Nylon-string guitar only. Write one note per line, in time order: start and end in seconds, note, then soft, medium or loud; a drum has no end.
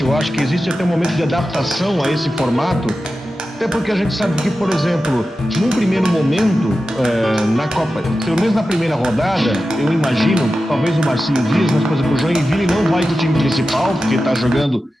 0.00 1.02 A2 medium
0.00 0.57 E4 medium
0.21 1.36 E3 medium
0.38 0.86 C#4 soft
0.54 1.36 A3 soft
0.72 1.38 E4 medium
0.87 1.36 C#4 soft
1.04 1.21 A2 medium
1.21 1.37 A#2 medium
1.38 2.69 C3 medium
1.38 1.52 G3 soft
1.38 2.38 C4 soft
1.38 1.96 E4 medium
1.54 2.69 G3 medium
1.54 1.62 B4 loud
1.62 1.72 A4 medium
1.72 2.05 G4 loud
1.96 2.38 F#4 medium
2.05 2.54 E4 loud
2.39 2.70 C4 soft
2.55 3.22 A#4 medium
2.72 2.88 A#2 medium
2.88 4.21 D3 medium
3.06 3.53 D4 soft
3.22 4.03 A#3 soft
3.40 3.70 A#4 soft
3.55 3.88 D4 soft
3.71 4.03 A#4 soft
3.89 4.03 D4 soft
4.04 5.36 G3 medium
4.22 5.36 A#3 medium
4.22 4.32 G4 medium
4.32 4.40 A4 medium
4.40 4.89 A#4 loud
4.64 4.71 C#5 loud
4.72 5.38 D5 loud
4.90 5.05 G4 soft
5.06 5.22 G4 soft
5.24 5.37 G4 soft
5.39 6.37 A2 medium
5.55 6.87 A3 medium
5.55 5.63 F4 medium
5.63 5.72 G4 medium
5.72 6.30 A4 loud
5.90 6.22 C#4 soft
5.95 6.03 A#4 medium
6.03 6.71 C#5 loud
6.23 6.70 C#4 soft
6.38 6.55 A2 medium
6.55 6.71 A#2 medium
6.72 6.88 C3 medium
6.88 8.20 E3 medium
6.88 6.98 E4 medium
6.98 7.22 F#4 medium
7.23 7.55 G4 loud
7.55 7.88 F#4 medium
7.71 7.87 C3 medium
7.87 8.04 B2 medium
7.87 8.05 G4 medium
8.04 9.36 A2 medium
8.04 9.04 A4 loud
8.21 9.35 E3 medium
8.88 9.35 C#4 soft
9.05 9.37 E4 medium
9.37 9.69 A2 medium
9.37 9.70 E3 medium
9.37 9.70 A3 medium
9.37 9.70 C#4 medium
9.37 9.69 E4 medium
9.70 10.02 A3 soft
9.70 10.03 C#4 medium
9.70 10.03 E4 medium
10.03 10.10 E3 medium
10.03 10.10 A3 medium
10.03 10.10 C#4 medium
10.03 muted nylon-string guitar stroke medium
10.11 10.14 E3 medium
10.11 10.14 A3 medium
10.11 10.15 C#4 medium
10.11 10.15 E4 medium
10.15 10.19 E3 medium
10.15 10.19 A3 medium
10.15 10.19 C#4 loud
10.15 10.20 E4 medium
10.20 10.36 A2 medium
10.20 10.35 E3 medium
10.20 10.36 A3 medium
10.20 10.36 C#4 loud
10.20 10.36 E4 medium
10.37 10.52 E3 medium
10.37 10.53 A3 medium
10.37 10.53 C#4 medium
10.37 10.53 E4 medium
10.54 10.70 A3 soft
10.54 10.70 C#4 soft
10.54 10.69 E4 medium
10.70 11.02 A2 medium
10.70 11.02 E3 medium
10.70 11.03 A3 medium
10.70 11.03 C#4 medium
10.70 11.02 E4 medium
11.03 11.35 A3 medium
11.03 11.35 C#4 soft
11.03 11.36 E4 medium
11.36 muted nylon-string guitar stroke medium
11.44 11.47 E3 medium
11.44 11.47 A3 medium
11.44 11.48 C#4 medium
11.44 11.48 E4 medium
11.48 11.52 E3 medium
11.48 11.53 A3 medium
11.48 11.53 C#4 medium
11.48 11.53 E4 medium
11.53 11.69 A2 loud
11.53 11.68 E3 medium
11.53 11.69 A3 loud
11.53 11.69 C#4 loud
11.53 11.69 E4 loud
11.69 11.85 E3 medium
11.69 11.85 A3 medium
11.69 11.85 C#4 medium
11.69 11.84 E4 medium
11.86 12.02 A3 soft
11.86 12.02 C#4 soft
11.86 12.02 E4 medium
12.03 12.18 A2 medium
12.03 12.19 E3 medium
12.03 12.19 A3 medium
12.03 12.18 C#4 medium
12.03 12.17 E4 medium
12.19 12.34 A3 soft
12.19 12.35 C#4 medium
12.19 12.35 E4 medium
12.35 muted nylon-string guitar stroke medium
12.51 12.68 A3 soft
12.51 12.68 C#4 soft
12.51 12.68 E4 medium
12.68 12.84 A2 medium
12.68 12.85 E3 loud
12.68 12.85 A3 medium
12.68 12.85 C#4 loud
12.68 12.84 E4 loud
12.85 13.01 A3 medium
12.85 13.01 C#4 soft
12.85 13.01 E4 medium
13.01 muted nylon-string guitar stroke medium
13.18 13.33 A3 soft
13.18 13.34 C#4 soft
13.18 13.34 E4 medium
13.34 13.50 A2 medium
13.34 13.50 E3 medium
13.34 13.51 A3 medium
13.34 13.51 C#4 loud
13.34 13.50 E4 medium
13.51 13.67 A3 soft
13.51 13.67 C#4 medium
13.51 13.67 E4 medium
13.68 muted nylon-string guitar stroke medium
13.84 14.01 A3 medium
13.84 14.01 C#4 soft
13.84 14.00 E4 medium
14.01 14.17 A2 medium
14.01 14.17 E3 medium
14.01 14.18 A3 medium
14.01 14.17 C#4 medium
14.01 14.16 E4 loud
14.18 14.34 A3 soft
14.18 14.34 C#4 medium
14.18 14.34 E4 medium
14.34 muted nylon-string guitar stroke medium
14.52 14.64 A3 soft
14.52 14.64 C#4 soft
14.52 14.64 E4 soft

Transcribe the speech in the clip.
eu acho que existe até um momento de adaptação a esse formato, até porque a gente sabe que, por exemplo, num primeiro momento, é, na Copa, pelo menos na primeira rodada, eu imagino, talvez o Marcílio Dias, mas, por exemplo, o Joinville não vai com o time principal, porque está jogando